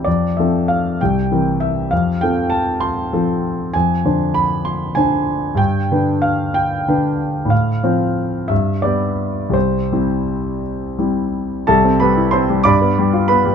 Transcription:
<<
  \new Staff \with { instrumentName = "Grand piano" } { \time 6/8 \key c \major \tempo 4. = 63 d''8 e''8 f''8 g''4 e''8 | f''8 g''8 a''8 c'''4. | aes''4 b''8 c'''8 aes''4 | g''4 f''8 g''4. |
f''4. e''8 d''4 | c''4. r4. | <a' e'' a''>8 <b' b''>8 <c'' c'''>8 <d'' b'' d'''>4 <b' b''>8 | }
  \new Staff \with { instrumentName = "Grand piano" } { \time 6/8 \key c \major f,8 <f c' a'>4 c,8 <e c' bes'>4 | f,8 <f c' a'>4. <f c' a'>4 | f,8 <d d' c''>4. <d d' c''>4 | g,8 <d d' b'>4. <d d' b'>4 |
a,8 <f c' c''>4 g,8 <g b g'>4 | c,8 <g c' e'>4. <g c' e'>4 | c,16 c'16 g16 e'16 c'16 g16 g,16 b16 g16 f'16 b16 g16 | }
>>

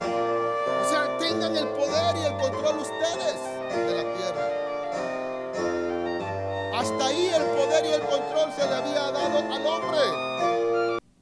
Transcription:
<<
  \new Staff \with { instrumentName = "Violin" } { \time 3/4 \key bes \major \tempo 4 = 98 d''2~ d''8 c''8 | \key g \minor d''8 d'''16 bes''16 c'''16 a''16 bes''8 a''8 g''16 ees''16 | f''16 ees''16 d''8 f''16 ees''16 d''16 f''16 ees''8 r8 | f''8 g''16 bes''16 a''8 bes''8 c'''8 a''16 g''16 |
f''16 a''16 g''16 ees''16 f''16 a''16 g''8 f''16 a''16 g''8 | \key f \mixolydian a''8 bes''16 d'''16 c'''16 d'''16 ees'''8 d'''8 f'''16 d'''16 | }
  \new Staff \with { instrumentName = "Harpsichord" } { \time 3/4 \key bes \major <bes d' bes'>2. | \key g \minor <d' g' bes'>2. | <d' f' bes'>2 <c' ees' g'>4 | <c' ees' a'>2. |
<bes d' bes'>2 <a ees' ees''>4 | \key f \mixolydian <c' f' ees''>2 <bes f' d''>4 | }
  \new Staff \with { instrumentName = "Harpsichord" } { \clef bass \time 3/4 \key bes \major bes,8 r8 c4 a,4 | \key g \minor g,4 a,4 c4 | bes,4 d4 c4 | f,4 g,4 a,4 |
bes,4 d8 r8 c4 | \key f \mixolydian a,4 c4 bes,4 | }
  \new Staff \with { instrumentName = "Bassoon" } { \clef bass \time 3/4 \key bes \major bes,8 r8 c4 a,4 | \key g \minor g,4 a,4 c4 | bes,4 d4 c4 | f,4 g,4 a,4 |
bes,4 d8 r8 c4 | \key f \mixolydian a,4 c4 bes,4 | }
>>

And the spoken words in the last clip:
O sea, tengan el poder y el control ustedes de la tierra. Hasta ahí el poder y el control se le había dado al hombre,